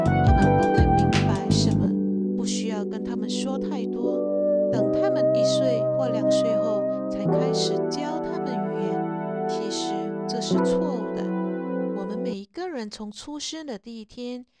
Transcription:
0.00 1.82 E3 medium
0.00 0.37 F#3 medium
0.00 0.38 C4 medium
0.00 0.40 C4 medium
0.00 1.83 D4 medium
0.00 0.39 E4 medium
0.00 0.40 F#4 loud
0.00 0.40 A4 medium
0.00 0.40 B4 medium
0.00 0.41 B4 medium
0.06 0.37 F#1 loud
0.06 0.26 F#5 loud
0.06 closed hi-hat soft
0.27 1.47 G5 medium
0.27 kick loud
0.39 0.60 G1 loud
0.39 1.82 G3 medium
0.39 1.85 A3 medium
0.39 1.85 B3 medium
0.39 1.83 D4 medium
0.39 1.85 G4 medium
0.39 closed hi-hat medium
0.43 1.84 E4 medium
0.43 1.85 A4 medium
0.43 1.86 B4 medium
0.63 closed hi-hat medium
0.78 1.09 E1 medium
0.78 kick medium
0.78 closed hi-hat soft
0.99 closed hi-hat medium
1.14 1.32 G1 loud
1.14 clap loud
1.14 closed hi-hat medium
1.36 closed hi-hat medium
1.50 1.81 G#1 medium
1.50 open hi-hat medium
1.71 closed hi-hat medium
1.83 3.98 G3 medium
1.83 4.73 G3 medium
1.83 4.73 B3 medium
1.83 3.99 D4 medium
1.83 4.73 F#4 medium
1.83 4.00 F#4 medium
1.83 4.73 B4 medium
1.89 4.01 A4 medium
1.89 4.02 B4 medium
4.02 4.75 G3 soft
4.02 4.75 D4 soft
4.02 4.76 F#4 soft
4.02 4.76 A4 soft
4.02 4.77 B4 soft
4.02 4.72 D5 loud
4.72 7.23 C3 medium
4.72 10.50 G3 medium
4.72 7.24 C4 medium
4.72 7.26 C4 medium
4.72 7.26 D#4 medium
4.72 7.25 D#4 medium
4.72 7.26 C5 medium
4.77 7.26 G4 medium
4.77 6.17 D#5 loud
4.77 7.27 D#5 medium
6.22 7.25 D#5 medium
7.25 10.12 E3 medium
7.25 10.13 B3 medium
7.25 12.34 E4 medium
7.25 10.14 F#4 medium
7.25 10.51 A4 medium
7.25 10.51 F#5 medium
7.30 10.14 G4 medium
7.30 10.15 A4 medium
7.30 10.16 D5 medium
10.51 12.34 F#3 medium
10.51 12.34 C4 medium
10.51 12.34 E4 medium
10.51 12.34 B4 medium
10.56 12.34 A4 medium
10.56 12.34 B4 medium

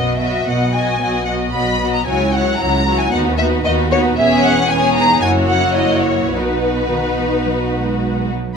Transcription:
0.00 0.41 B1 soft
0.00 0.41 B2 soft
0.00 0.20 F#3 soft
0.00 0.19 B3 soft
0.00 0.20 F#4 soft
0.00 0.18 D#5 medium
0.00 0.20 D#5 soft
0.18 0.46 F#3 soft
0.18 0.46 B3 soft
0.18 0.47 F#4 soft
0.18 0.47 D#5 soft
0.18 0.46 E5 medium
0.46 0.95 B1 soft
0.46 0.94 B2 soft
0.46 0.73 F#3 soft
0.46 0.74 B3 soft
0.46 0.73 F#4 soft
0.46 0.73 D#5 soft
0.46 0.74 F#5 medium
0.72 1.00 F#3 soft
0.72 1.00 B3 soft
0.72 1.00 F#4 soft
0.72 1.00 D#5 soft
0.72 1.27 G#5 medium
1.01 1.48 B1 soft
1.01 1.48 B2 soft
1.01 1.27 F#3 soft
1.01 1.27 B3 soft
1.01 1.27 F#4 soft
1.01 1.27 D#5 soft
1.25 1.54 F#3 soft
1.25 1.54 B3 soft
1.25 1.54 F#4 soft
1.25 1.54 D#5 soft
1.25 1.33 F#5 medium
1.51 2.01 B1 soft
1.51 2.01 B2 soft
1.51 1.81 F#3 soft
1.51 1.81 B3 soft
1.51 1.80 F#4 soft
1.51 1.80 D#5 soft
1.51 1.92 B5 medium
1.81 2.07 F#3 soft
1.81 2.07 B3 soft
1.81 2.06 F#4 soft
1.81 2.07 D#5 soft
1.94 2.07 A#5 medium
2.06 2.54 C#2 soft
2.06 2.54 C#2 medium
2.06 2.34 F#3 soft
2.06 2.34 E4 soft
2.06 2.33 F#4 soft
2.06 2.33 C#5 soft
2.06 2.33 G#5 medium
2.33 2.60 F#3 soft
2.33 2.60 E4 soft
2.33 2.59 F#4 soft
2.33 2.58 C#5 soft
2.33 2.60 F#5 medium
2.59 3.07 C#2 medium
2.59 2.87 F#3 soft
2.59 2.87 E4 soft
2.59 2.85 F#4 soft
2.59 2.85 C#5 soft
2.59 2.99 A#5 medium
2.86 3.13 F#3 soft
2.86 3.13 E4 soft
2.86 3.11 F#4 soft
2.86 3.12 C#5 soft
2.99 3.13 G#5 medium
3.11 3.59 D#2 medium
3.11 3.38 B3 soft
3.11 3.38 D#4 soft
3.11 3.39 F#4 soft
3.11 3.39 B4 soft
3.11 3.19 F#5 medium
3.37 3.64 B3 soft
3.37 3.64 D#4 soft
3.37 3.65 F#4 soft
3.37 3.65 B4 soft
3.37 3.45 E5 medium
3.65 4.12 D#2 medium
3.65 4.13 D#2 medium
3.65 3.91 B3 medium
3.65 3.91 D#4 medium
3.65 3.91 F#4 medium
3.65 3.90 B4 medium
3.65 3.73 D#5 medium
3.91 4.17 B3 medium
3.91 4.18 D#4 medium
3.91 4.18 F#4 medium
3.91 4.18 B4 medium
3.91 4.00 C#5 medium
4.17 5.20 E1 medium
4.17 5.20 E2 medium
4.17 4.67 B3 medium
4.17 4.67 C#4 medium
4.17 4.68 G#4 medium
4.17 4.68 C#5 medium
4.17 4.44 E5 medium
4.44 4.71 F#5 medium
4.69 5.23 B3 medium
4.69 4.97 C#4 medium
4.69 5.22 G#4 medium
4.69 5.22 C#5 medium
4.69 4.96 G#5 medium
4.96 5.23 D#4 medium
4.96 5.22 A#5 medium
5.21 6.31 F#1 medium
5.21 6.31 F#2 medium
5.21 6.34 A#3 medium
5.21 6.34 E4 medium
5.21 6.31 F#4 medium
5.21 6.31 C#5 medium
5.21 5.29 G#5 medium
5.48 5.76 F#5 medium
5.76 6.04 D#5 medium
6.03 6.32 C#5 medium
6.30 8.31 B1 soft
6.30 6.83 B2 soft
6.30 8.35 B3 soft
6.30 8.36 D#4 soft
6.30 8.31 F#4 soft
6.30 6.39 B4 soft
6.30 8.35 B4 soft
6.38 6.47 A#4 soft
6.45 7.99 B4 medium
6.89 6.97 D#3 soft
7.17 7.25 E3 soft
7.45 7.53 F#3 soft
7.73 8.27 G#3 soft
8.29 8.56 F#3 soft

